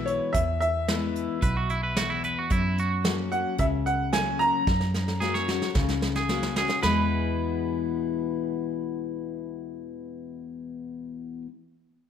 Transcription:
0.00 0.19 B1 medium
0.00 0.29 B2 medium
0.00 0.32 E3 medium
0.00 0.32 G#3 medium
0.00 0.32 B3 medium
0.00 0.33 E4 medium
0.06 0.32 C#5 medium
0.06 closed hi-hat medium
0.33 1.37 E2 medium
0.33 1.27 E2 medium
0.33 0.59 E5 medium
0.33 kick loud
0.33 closed hi-hat medium
0.60 2.19 E5 medium
0.60 closed hi-hat medium
0.88 1.40 E3 medium
0.88 1.40 G#3 medium
0.88 1.40 B3 medium
0.88 1.41 E4 medium
0.88 snare loud
0.88 closed hi-hat medium
1.15 closed hi-hat medium
1.42 2.35 B1 medium
1.42 2.45 B2 medium
1.42 1.56 B4 medium
1.42 kick loud
1.42 closed hi-hat medium
1.57 1.69 F#4 medium
1.70 1.83 E4 medium
1.70 closed hi-hat medium
1.83 1.96 B4 medium
1.97 2.48 E2 medium
1.97 2.10 F#4 medium
1.97 snare loud
1.97 closed hi-hat medium
2.10 2.23 E4 medium
2.24 2.37 B4 medium
2.24 closed hi-hat medium
2.39 2.51 F#4 medium
2.50 3.53 F#2 medium
2.50 3.43 F#2 medium
2.50 2.77 E4 medium
2.50 kick loud
2.50 closed hi-hat medium
2.78 3.05 F#4 medium
2.78 closed hi-hat medium
3.04 3.56 F#3 medium
3.04 3.56 A#3 medium
3.04 3.57 C#4 medium
3.04 3.57 F#4 medium
3.04 snare loud
3.04 closed hi-hat medium
3.32 3.57 F#5 medium
3.32 closed hi-hat medium
3.58 4.51 C#2 medium
3.58 4.61 C#3 medium
3.58 3.65 E5 medium
3.58 kick loud
3.58 closed hi-hat medium
3.86 4.11 F#5 medium
3.86 closed hi-hat medium
4.13 4.64 F#3 medium
4.13 4.65 A#3 medium
4.13 4.65 C#4 medium
4.13 4.65 F#4 medium
4.13 4.41 G#5 loud
4.13 snare loud
4.13 closed hi-hat medium
4.39 6.25 A#5 loud
4.39 closed hi-hat medium
4.67 5.60 F#2 medium
4.67 5.70 F#2 medium
4.67 kick loud
4.67 snare medium
4.81 snare medium
4.94 snare medium
5.08 snare medium
5.20 5.47 F#3 medium
5.20 5.47 A#3 medium
5.20 5.47 C#4 medium
5.20 5.47 F#4 medium
5.20 5.34 G#4 medium
5.20 snare medium
5.34 6.13 C#5 medium
5.34 snare medium
5.48 5.75 C#4 soft
5.48 5.74 F#4 medium
5.48 snare medium
5.62 snare medium
5.75 6.68 C#2 medium
5.75 6.78 C#3 medium
5.75 kick loud
5.75 snare medium
5.89 snare medium
6.02 snare medium
6.15 6.55 G#4 medium
6.15 snare medium
6.29 6.55 F#3 soft
6.29 6.55 A#3 medium
6.29 6.56 C#4 medium
6.29 6.55 F#4 medium
6.29 snare medium
6.43 snare medium
6.56 6.83 C#4 soft
6.56 6.82 F#4 soft
6.56 6.82 G#4 medium
6.56 snare medium
6.69 snare medium
6.83 11.46 E2 medium
6.83 11.42 E2 medium
6.83 11.46 B2 medium
6.83 11.47 E3 medium
6.83 11.48 G#3 medium
6.83 11.49 B3 medium
6.83 11.49 E4 medium
6.83 11.42 B4 medium
6.83 11.42 B5 medium
6.83 snare medium

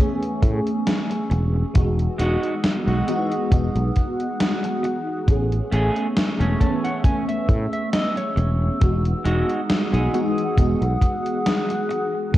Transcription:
0.00 1.74 E3 medium
0.00 0.22 A3 medium
0.00 1.72 A3 medium
0.00 1.77 A3 medium
0.00 1.75 B3 medium
0.00 0.23 C#4 medium
0.00 1.77 C#4 medium
0.00 0.23 G#4 medium
0.00 1.77 G#4 medium
0.00 1.72 G#5 medium
0.00 1.72 C#6 medium
0.00 1.71 E6 medium
0.23 closed hi-hat soft
0.43 0.59 A2 medium
0.43 kick loud
0.43 closed hi-hat medium
0.67 closed hi-hat soft
0.87 snare loud
0.87 closed hi-hat medium
1.10 muted clean electric guitar stroke medium
1.10 closed hi-hat soft
1.30 1.62 E1 loud
1.30 muted clean electric guitar stroke loud
1.30 closed hi-hat soft
1.54 muted clean electric guitar stroke soft
1.74 2.07 E1 loud
1.74 3.02 E3 medium
1.74 3.02 G#3 medium
1.74 3.03 B3 medium
1.74 3.03 D#4 medium
1.74 3.04 F#4 medium
1.74 5.25 G#4 medium
1.74 5.25 F#5 medium
1.74 5.25 D#6 medium
1.74 3.50 E6 medium
1.74 kick loud
1.74 closed hi-hat medium
1.99 closed hi-hat soft
2.18 2.36 E1 medium
2.18 2.53 G#3 loud
2.18 2.53 D#4 loud
2.18 2.54 F#4 loud
2.18 closed hi-hat medium
2.43 closed hi-hat soft
2.64 snare loud
2.64 closed hi-hat medium
2.86 3.01 B1 medium
2.86 3.75 G#3 medium
2.86 3.76 D#4 medium
2.86 3.76 F#4 medium
2.86 closed hi-hat soft
3.07 3.47 E3 medium
3.07 3.47 G#3 medium
3.07 3.47 B3 medium
3.07 3.47 D#4 medium
3.07 3.47 F#4 loud
3.07 closed hi-hat medium
3.32 closed hi-hat soft
3.50 3.68 E1 medium
3.50 5.23 E3 medium
3.50 5.23 G#3 medium
3.50 5.24 B3 medium
3.50 5.24 D#4 medium
3.50 5.24 F#4 medium
3.50 5.26 F#6 medium
3.50 kick loud
3.50 closed hi-hat medium
3.75 3.89 B1 medium
3.75 closed hi-hat soft
3.96 kick medium
3.96 closed hi-hat medium
4.20 closed hi-hat soft
4.40 snare loud
4.40 closed hi-hat loud
4.63 muted clean electric guitar stroke medium
4.63 closed hi-hat soft
4.83 muted clean electric guitar stroke loud
4.83 closed hi-hat soft
5.07 muted clean electric guitar stroke soft
5.27 5.59 A1 medium
5.27 6.55 E3 medium
5.27 6.55 A3 medium
5.27 8.78 A3 medium
5.27 6.56 B3 medium
5.27 6.56 C#4 medium
5.27 6.57 G#4 medium
5.27 8.78 C#6 medium
5.27 10.54 E6 medium
5.27 kick loud
5.27 closed hi-hat medium
5.52 closed hi-hat soft
5.71 5.89 A1 medium
5.71 6.06 A3 loud
5.71 6.06 C#4 loud
5.71 6.07 G#4 loud
5.71 closed hi-hat medium
5.96 closed hi-hat soft
6.17 snare loud
6.17 closed hi-hat loud
6.39 6.54 E1 medium
6.39 7.28 A3 medium
6.39 7.28 C#4 medium
6.39 7.29 G#4 medium
6.39 closed hi-hat soft
6.60 7.00 E3 medium
6.60 7.00 A3 medium
6.60 7.00 B3 medium
6.60 7.00 C#4 medium
6.60 6.83 A5 medium
6.60 kick medium
6.60 closed hi-hat medium
6.84 7.03 F#5 medium
6.84 closed hi-hat soft
7.03 8.76 E3 medium
7.03 8.76 A3 medium
7.03 8.76 B3 medium
7.03 8.77 C#4 medium
7.03 7.27 G#5 medium
7.03 kick loud
7.03 closed hi-hat medium
7.29 7.70 E5 medium
7.29 closed hi-hat soft
7.49 7.65 A2 loud
7.49 kick medium
7.49 closed hi-hat medium
7.73 7.92 E5 medium
7.73 closed hi-hat soft
7.93 8.15 D#5 medium
7.93 snare loud
7.93 closed hi-hat medium
8.16 8.77 C#5 medium
8.16 muted clean electric guitar stroke medium
8.16 closed hi-hat soft
8.36 8.68 E1 loud
8.36 muted clean electric guitar stroke loud
8.36 closed hi-hat soft
8.60 muted clean electric guitar stroke soft
8.80 9.13 E1 loud
8.80 10.08 E3 medium
8.80 10.09 G#3 medium
8.80 10.09 B3 medium
8.80 10.09 D#4 medium
8.80 10.10 F#4 medium
8.80 12.31 G#4 medium
8.80 12.31 F#5 medium
8.80 12.31 D#6 medium
8.80 kick loud
8.80 closed hi-hat medium
9.05 closed hi-hat soft
9.24 9.42 E1 medium
9.24 9.59 G#3 loud
9.24 9.59 D#4 loud
9.24 9.60 F#4 loud
9.24 closed hi-hat medium
9.49 closed hi-hat soft
9.70 snare loud
9.70 closed hi-hat medium
9.92 10.07 B1 medium
9.92 10.81 G#3 medium
9.92 10.82 D#4 medium
9.92 10.82 G#4 medium
9.92 closed hi-hat soft
10.13 10.52 E3 medium
10.13 10.53 G#3 medium
10.13 10.53 B3 medium
10.13 10.53 D#4 medium
10.13 10.53 F#4 loud
10.13 closed hi-hat medium
10.38 closed hi-hat soft
10.56 10.74 E1 loud
10.56 12.29 E3 medium
10.56 12.29 G#3 medium
10.56 12.29 B3 medium
10.56 12.30 D#4 medium
10.56 12.30 F#4 medium
10.56 12.33 F#6 medium
10.56 kick loud
10.56 closed hi-hat medium
10.82 10.95 B1 medium
10.82 closed hi-hat soft
11.01 kick medium
11.01 closed hi-hat medium
11.26 closed hi-hat soft
11.46 snare loud
11.46 closed hi-hat medium
11.69 muted clean electric guitar stroke medium
11.69 closed hi-hat soft
11.89 muted clean electric guitar stroke loud
11.89 closed hi-hat soft
12.13 muted clean electric guitar stroke soft
12.33 12.37 A1 loud
12.33 12.37 E3 medium
12.33 12.37 A3 medium
12.33 12.37 G#5 medium
12.33 12.37 C#6 medium
12.33 12.37 E6 medium
12.33 kick loud

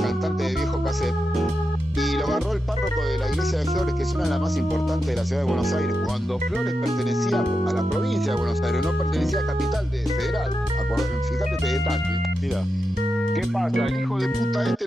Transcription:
0.00 0.42 F#4 medium
0.10 0.55 F#2 medium
0.41 0.48 E4 medium
0.41 ride soft
0.55 1.01 C#2 medium
0.55 0.88 E4 medium
0.55 kick soft
0.55 hi-hat pedal medium
0.55 ride medium
0.87 1.75 G#4 medium
0.87 ride soft
1.02 1.47 E2 medium
1.02 kick soft
1.02 ride medium
1.34 1.47 F#3 medium
1.34 1.48 A#3 medium
1.34 1.48 E4 medium
1.34 1.48 G#4 medium
1.34 snare soft
1.34 ride soft
1.49 1.93 D#2 medium
1.49 kick soft
1.49 hi-hat pedal medium
1.49 ride medium
1.80 ride soft
1.94 2.23 C#2 medium
1.94 2.38 G#4 loud
1.94 kick soft
1.94 ride medium
2.25 2.32 C#2 soft
2.25 2.39 F3 medium
2.25 2.40 B3 medium
2.25 2.40 D#4 medium
2.25 ride soft
2.40 2.85 B1 medium
2.40 kick soft
2.40 hi-hat pedal soft
2.40 ride medium
2.72 ride soft
2.77 2.89 B4 loud
2.86 3.31 G#1 medium
2.86 kick soft
2.86 ride medium
2.91 3.21 A#4 loud
3.18 ride soft
3.23 3.34 G#4 medium
3.32 3.76 D#2 medium
3.32 kick soft
3.32 hi-hat pedal medium
3.32 ride medium
3.38 3.51 F#4 medium
3.64 4.13 F4 medium
3.64 snare soft
3.64 ride soft
3.78 4.22 C#2 medium
3.78 kick soft
3.78 ride medium
4.10 ride soft
4.15 4.27 D#4 medium
4.23 4.68 F2 medium
4.23 kick soft
4.23 hi-hat pedal medium
4.23 ride medium
4.28 4.99 D#4 medium
4.56 ride soft
4.69 5.14 D#2 medium
4.69 kick soft
4.69 ride medium
4.86 snare soft
5.01 snare soft
5.01 ride soft
5.16 5.60 F2 medium
5.16 kick soft
5.16 hi-hat pedal medium
5.16 ride medium
5.47 6.04 F#3 medium
5.47 6.05 A#3 medium
5.47 6.05 E4 medium
5.47 6.05 G#4 medium
5.47 ride soft
5.61 6.06 F#2 medium
5.61 6.06 G#4 medium
5.61 kick soft
5.61 ride medium
5.94 ride soft
6.08 6.23 G#2 medium
6.08 kick soft
6.08 hi-hat pedal medium
6.08 ride medium
6.23 6.38 F#2 medium
6.38 6.52 E2 medium
6.38 6.48 B4 medium
6.38 ride soft
6.54 6.99 B2 medium
6.54 6.87 A#4 medium
6.54 kick soft
6.54 ride medium
6.86 7.29 G#4 loud
6.86 snare medium
6.86 ride medium
6.99 7.44 A#2 medium
6.99 hi-hat pedal soft
7.31 7.89 F#3 medium
7.31 7.89 A#3 medium
7.31 7.89 E4 medium
7.31 7.79 F#4 medium
7.31 7.89 G#4 medium
7.31 ride soft
7.45 7.90 F#2 medium
7.45 kick soft
7.45 ride medium
7.77 7.93 E4 medium
7.77 ride soft
7.92 8.36 G#2 medium
7.92 8.26 E4 medium
7.92 kick soft
7.92 hi-hat pedal soft
7.92 ride medium
8.23 ride soft
8.28 9.13 G#4 medium
8.37 8.82 E2 medium
8.37 kick soft
8.37 ride medium
8.69 ride soft
8.83 9.28 D#2 medium
8.83 kick soft
8.83 hi-hat pedal medium
8.83 ride medium
9.14 9.28 F3 medium
9.14 9.28 B3 medium
9.14 9.29 D#4 medium
9.14 ride soft
9.28 9.73 C#2 medium
9.28 kick soft
9.28 ride medium
9.34 9.74 G#4 loud
9.60 snare soft
9.60 ride soft
9.74 10.19 B1 medium
9.74 kick soft
9.74 hi-hat pedal medium
9.74 ride medium
10.06 10.23 B4 medium
10.06 snare medium
10.06 ride soft
10.20 10.65 A#1 medium
10.20 10.43 A#4 medium
10.20 kick soft
10.20 ride medium
10.46 10.53 G4 medium
10.51 10.68 G#4 medium
10.51 ride soft
10.66 11.11 B1 medium
10.66 11.00 A#4 medium
10.66 kick soft
10.66 hi-hat pedal medium
10.66 ride medium
10.97 11.46 B4 medium
10.97 snare medium
10.97 ride medium
11.12 11.56 C#2 medium
11.44 11.59 D#5 medium
11.44 ride soft
11.58 12.03 D#2 medium
11.58 12.33 F5 medium
11.58 kick soft
11.58 hi-hat pedal soft
11.58 ride medium
11.74 snare soft
11.89 snare soft
11.89 ride soft
12.04 12.48 F2 medium
12.04 kick soft
12.04 ride medium
12.36 ride soft
12.50 12.94 F#2 medium
12.50 kick soft
12.50 hi-hat pedal medium
12.50 ride medium
12.83 ride soft
12.96 13.40 G#2 medium
12.96 13.39 A#4 medium
12.96 kick soft
12.96 ride medium
13.28 ride soft
13.41 13.86 A#2 medium
13.41 kick soft
13.41 hi-hat pedal medium
13.41 ride medium
13.73 13.86 F#3 medium
13.73 13.86 A#3 medium
13.73 13.86 C4 medium
13.73 13.88 C#5 medium
13.73 ride soft
13.88 14.32 C3 medium
13.88 14.04 C5 medium
13.88 kick soft
13.88 ride medium
14.20 14.67 A#4 medium
14.20 ride soft
14.34 14.76 A#2 medium
14.34 kick soft
14.34 hi-hat pedal soft
14.34 ride medium
14.65 14.76 F#3 medium
14.65 14.76 A#3 medium
14.65 14.76 C4 medium
14.65 14.76 G#4 medium
14.65 ride soft

